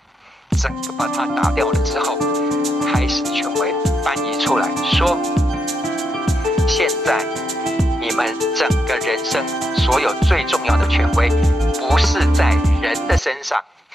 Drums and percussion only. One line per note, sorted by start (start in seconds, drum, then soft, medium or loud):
0.52 kick medium
0.52 cabasa soft
0.83 cabasa medium
1.00 cabasa soft
1.14 cabasa soft
1.43 kick medium
1.43 cabasa medium
1.60 cabasa soft
1.73 kick medium
1.73 cabasa soft
1.91 cabasa soft
2.04 cabasa medium
2.21 cabasa soft
2.35 cabasa soft
2.51 cabasa soft
2.65 cabasa medium
2.82 cabasa soft
2.94 kick loud
2.94 cabasa soft
3.25 cabasa medium
3.42 cabasa soft
3.56 cabasa soft
3.85 kick medium
3.85 cabasa medium
4.03 cabasa soft
4.16 cabasa soft
4.33 cabasa soft
4.46 cabasa medium
4.63 cabasa soft
4.77 cabasa soft
4.93 kick medium
4.93 cabasa soft
5.07 cabasa medium
5.24 cabasa soft
5.37 kick loud
5.37 cabasa soft
5.68 cabasa medium
5.85 cabasa soft
5.98 cabasa soft
6.28 kick loud
6.28 cabasa medium
6.45 cabasa soft
6.58 kick loud
6.58 cabasa soft
6.76 cabasa soft
6.89 cabasa medium
7.06 cabasa soft
7.19 cabasa soft
7.36 cabasa soft
7.49 cabasa medium
7.66 cabasa soft
7.79 kick loud
7.79 cabasa soft
8.10 cabasa medium
8.27 cabasa soft
8.41 cabasa soft
8.70 kick loud
8.70 cabasa medium
8.88 cabasa soft
9.01 cabasa soft
9.18 cabasa soft
9.31 cabasa medium
9.48 cabasa soft
9.62 cabasa soft
9.78 kick medium
9.78 cabasa soft
9.92 cabasa medium
10.09 cabasa soft
10.22 kick loud
10.22 cabasa soft
10.53 cabasa medium
10.70 cabasa soft
10.83 cross-stick medium
10.83 cabasa soft
11.13 kick medium
11.13 cabasa medium
11.30 cabasa soft
11.43 kick loud
11.43 cabasa soft
11.61 cabasa soft
11.74 cabasa medium
11.91 cabasa soft
12.04 cross-stick medium
12.04 cabasa soft
12.21 cabasa soft
12.35 cabasa medium
12.51 cabasa soft
12.64 kick loud
12.64 cabasa soft
12.95 cabasa medium
13.12 cabasa soft